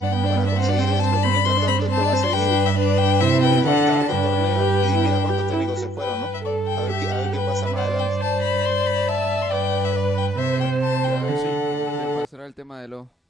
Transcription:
Already playing: cello G2, violin F#5
0.03 viola D4, violin D5
0.13 viola B3, violin B4 G5
0.24 viola D4, violin D5
0.36 viola B3, violin B4
0.46 viola D4, violin D5 E5
0.56 viola C4, violin C5 F#5
0.68 viola D4, violin D5
0.78 viola C4, violin C5 G5
0.90 viola D4, violin D5
1.00 viola C4, violin C5 A5
1.13 viola D4, violin D5
1.23 viola C4, violin C5 B5
1.35 viola D4, violin D5
1.45 viola C4, violin C5 C6
1.57 viola D4, violin D5
1.68 viola C4, violin C5 B5
1.79 viola D4, violin D5
1.90 viola C4, violin C5 A5
2.01 viola D4, violin D5
2.12 viola C4, violin C5
2.23 viola D4, violin D5 C6
2.33 cello G2, viola D4, violin B4 G5
2.66 violin E5
2.76 viola D4, violin B4 D5
2.98 violin G5
3.20 cello C3, viola E4, violin C5 E5
3.42 violin B4 G5
3.65 cello D3, viola D4, violin A4 F#5
4.00 violin A5
4.12 cello G2, viola D4, violin B4 G5
4.58 viola G4
4.94 viola E4
5.06 viola D4
5.30 viola G4
5.52 viola E4
5.76 viola F#4
5.99 cello G2, viola B4, violin B4 G5
6.34 violin E5
6.44 viola A4, violin A4 D5
6.67 violin G5
6.89 viola G4, violin G4 E5
7.12 violin F#5
7.33 viola B4, violin B4 G5
7.66 violin E5
7.76 violin C5 F#5, viola D5
7.99 violin G5
8.21 viola C5, violin D5 A5
8.43 violin B5
8.65 violin C6
8.87 violin B5
9.08 viola E5, violin A5
9.42 violin C6
9.51 cello G2, violin B4 G5, viola D5
9.85 violin E5
9.95 viola B4, violin D5
10.18 violin G5
10.38 cello C3, violin C5 E5, viola C5
10.60 violin G5
10.82 violin C5 A5
11.04 violin G5
11.27 cello D3, viola A4, violin A4 F#5

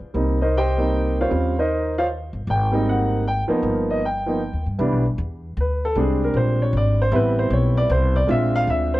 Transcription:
0.14 upright bass C2, grand piano G3 A#3 C4 D#4
0.41 grand piano D#4 A#4 C5 D#5
0.57 grand piano G4 C5 D#5 G5
0.77 grand piano G3 A#3 C4 D#4
1.20 grand piano F4 C5 C#5 F5
1.29 upright bass D#2, grand piano G3 C4 C#4 F4
1.59 grand piano D#4 A#4 C5 D#5
1.98 grand piano F4 C5 C#5 F5
2.33 upright bass G1
2.47 upright bass G#1, grand piano G5
2.71 grand piano G3 A#3 C4 D#4
2.89 grand piano F#5
3.28 grand piano G5
3.48 grand piano F3 A#3 B3 D#4, muted upright bass stroke
3.63 upright bass G1
3.90 grand piano D#5
4.05 grand piano G5
4.26 grand piano F3 A#3 B3 D#4
4.53 upright bass D#2
4.66 upright bass G2
4.78 upright bass C2, grand piano E3 G3 B3 D4
4.92 upright bass B1
5.05 upright bass G1
5.18 upright bass E2
5.57 upright bass D2, grand piano B4
5.85 grand piano A4
5.95 upright bass C2, grand piano G3 G#3 C4 D4
5.99 grand piano G#4
6.24 grand piano A#4
6.34 upright bass A#1, grand piano C5
6.62 grand piano C#5
6.73 upright bass G#1
6.77 grand piano D5
7.02 grand piano C5
7.11 upright bass A1, grand piano G3 B3 C4 E4
7.15 grand piano B4
7.39 grand piano C5
7.50 upright bass B1, grand piano C#5
7.77 grand piano D5
7.89 upright bass C2, grand piano C5
8.16 grand piano D5
8.27 upright bass A#1, grand piano G#3 C4 D4 F4 E5
8.55 grand piano F5
8.67 upright bass D2, grand piano E5
8.94 grand piano C5

